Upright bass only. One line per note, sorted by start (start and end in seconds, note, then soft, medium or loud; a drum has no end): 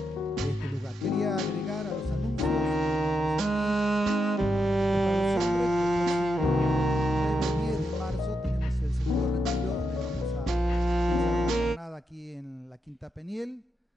0.00 0.34 D#2 medium
0.38 2.01 G#1 medium
2.04 2.37 C2 medium
2.40 4.02 C#2 medium
4.05 muted upright bass stroke soft
4.40 6.37 G#1 medium
6.42 7.72 C2 medium
7.76 8.07 D#2 soft
8.09 8.40 A#1 medium
8.44 9.75 B1 medium
9.78 10.10 C#2 soft
10.13 10.44 B1 soft
10.46 11.77 A#1 medium